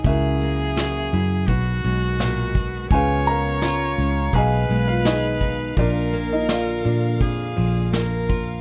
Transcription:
Already playing: string section C#3
0.04 fingered electric bass C#2, nylon-string guitar C#3 F#4, string section F#3 A#3 E4, upright piano E4 A#4 E5, viola G#4, kick, closed hi-hat
0.40 nylon-string guitar A#3, closed hi-hat
0.76 nylon-string guitar F#4, snare, closed hi-hat
1.12 fingered electric bass F#2, nylon-string guitar E4, closed hi-hat
1.47 fingered electric bass B1, nylon-string guitar B2 F#4, string section D#3 G#3 F#4 B4, viola F#4, kick, closed hi-hat
1.84 fingered electric bass B1, nylon-string guitar G#3, closed hi-hat
2.19 nylon-string guitar A#2, snare, closed hi-hat
2.55 nylon-string guitar B2, kick, closed hi-hat
2.89 fingered electric bass C#2, string section C#3 B3 F5, nylon-string guitar C#3, viola C#5, upright piano G#5, kick, closed hi-hat
2.93 nylon-string guitar F4, upright piano G#4 B4 F5
3.26 nylon-string guitar B3, upright piano A#5, closed hi-hat
3.30 upright piano A#4 F5
3.61 nylon-string guitar F4, snare, closed hi-hat
3.97 fingered electric bass C#2, nylon-string guitar C#4, closed hi-hat
4.32 fingered electric bass B1, nylon-string guitar B2 G#4, string section D#3 B3, viola B4, upright piano G#5, kick, closed hi-hat
4.37 upright piano G#4 D#5 F5
4.69 fingered electric bass B1, nylon-string guitar G#3, closed hi-hat
4.88 upright piano F4 F5
5.04 upright piano D#4 G#4 D#5, nylon-string guitar G#4, snare, closed hi-hat
5.40 nylon-string guitar D#4, kick, closed hi-hat
5.76 fingered electric bass A#1, nylon-string guitar A#2 F4, string section D3 F3 A#3, upright piano D4 F4 A#4 D5, viola A#4, kick, closed hi-hat
6.12 nylon-string guitar A#3, closed hi-hat
6.32 upright piano D#4 D#5
6.48 nylon-string guitar F4, upright piano F4 D5 F5, snare, closed hi-hat
6.84 fingered electric bass A#2, nylon-string guitar D4, closed hi-hat
7.20 nylon-string guitar F2, viola G#4, kick, closed hi-hat
7.56 fingered electric bass A#1, nylon-string guitar F3, closed hi-hat
7.93 nylon-string guitar A#3, viola A#4, snare, closed hi-hat
8.29 nylon-string guitar F4, kick, closed hi-hat

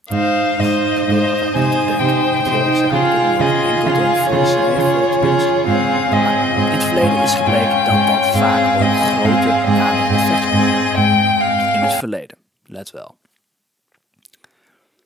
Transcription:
0.10 cello G#2, viola D#4, violin C5 F5
0.59 cello G#2, viola D#4, violin C5 D#5
1.08 cello G#2, viola D#4, violin C5
1.54 cello C3, viola D#4, violin C5 G#5
1.99 cello C3, viola D#4, violin C5 G5
2.45 cello C3, viola D#4, violin C5
2.92 cello C#3, viola F4, violin G#4 F5
3.39 cello C#3, viola F4, violin G#4 D#5
3.85 cello C#3, viola F4, violin G#4 F5
4.31 cello C#3, viola F4, violin G#4 C#5
4.77 cello C#3, viola F4, violin G#4
5.22 cello C#3, viola F4, violin G#4
5.66 cello G#2, viola C4, violin G#4 F5
6.11 cello G#2, viola C4, violin G#4 D#5
6.56 cello G#2, viola C4, violin G#4
7.01 cello G#2, viola C#4, violin F4 G#5
7.45 cello G#2, viola C#4, violin F4 G5
7.90 cello G#2, viola C#4, violin F4
8.35 cello G#2, viola C4, violin G#4 F5
8.79 cello G#2, viola C4, violin G#4 D#5
9.23 cello G#2, viola C4, violin G#4 F5
9.67 cello G#2, viola C4, violin G#4 D#5
10.10 cello G#2, viola C4, violin G#4
10.54 cello G#2, viola C4, violin G#4
10.97 cello G#2, violin G5
11.41 violin F5
11.82 viola C#4, violin G#4

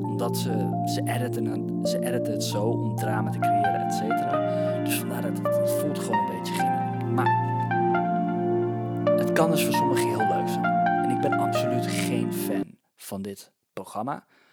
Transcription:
Already playing: ambient pad A#2 F3 D4
0.04 ambient pad A3 F4, synth pluck A5
0.49 synth pluck G5
0.73 synth pluck F5
1.85 synth pluck D5
2.52 synth pluck A#5
2.98 synth pluck G5
3.42 synth pluck F5
3.64 ambient pad A#2 F3 G3 D4 F4, synth pluck G5
4.11 synth pluck F5
4.33 synth pluck D#5
5.45 ambient pad C4, synth pluck D5
6.13 synth pluck A#5
6.59 synth pluck G5
7.26 ambient pad A3 D4, synth pluck A5
7.71 synth pluck G5
7.95 synth pluck F5
9.07 synth pluck D5
9.74 synth pluck A#5
10.20 synth pluck G5
10.64 synth pluck F5
10.86 ambient pad G3, synth pluck G5
11.32 synth pluck F5
11.55 synth pluck D#5

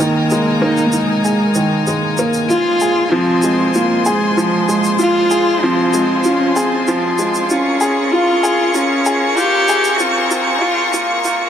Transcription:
Already playing: detuned saw bass D#1, upright piano G#3 A#3 D#4 G#4, string quartet D#4 A#4 G#5 A#5
0.00 upright piano D#3, cello A#3, shaker
0.30 upright piano G#3, shaker
0.61 upright piano A#3, cello D#4
0.77 shaker
0.86 cello A#3
0.92 cello G#3, upright piano D#4, shaker
1.25 upright piano G#4, shaker
1.55 upright piano D#3, shaker
1.87 upright piano G#3, shaker
2.18 upright piano A#3, shaker
2.33 shaker
2.50 detuned saw bass F1, cello F4, upright piano F4, string quartet F4 C5 C6, shaker
2.80 upright piano G#4, shaker
3.12 upright piano F3, cello C4
3.42 upright piano G#3, shaker
3.74 cello A#3, upright piano F4, shaker
4.05 cello G#3, upright piano G#4, shaker
4.37 upright piano F3, shaker
4.69 upright piano G#3, shaker
4.84 shaker
4.99 upright piano F4, cello F4, shaker
5.31 upright piano G#4, shaker
5.63 upright piano F3, cello C4
5.93 upright piano G#3, shaker
6.24 cello C#4, upright piano F4, shaker
6.56 cello C4, upright piano G#4, shaker
6.87 upright piano F3, shaker
7.18 upright piano G#3, shaker
7.34 shaker
7.49 detuned saw bass A#1, cello C#4, upright piano F4, string quartet A#4 A#5 C#6, shaker
7.81 upright piano G#4, shaker
8.11 cello F4, upright piano F4
8.43 upright piano G#4, shaker
8.74 cello C#4, upright piano F4, shaker
9.06 upright piano G#4, shaker
9.36 upright piano F4, cello G4, shaker
9.68 upright piano G#4, shaker
9.84 shaker
9.99 cello C4, upright piano F4, shaker
10.31 upright piano F4, shaker
10.61 upright piano F4, cello F4
10.93 cello A#3, upright piano F4, shaker
11.24 upright piano F4, shaker

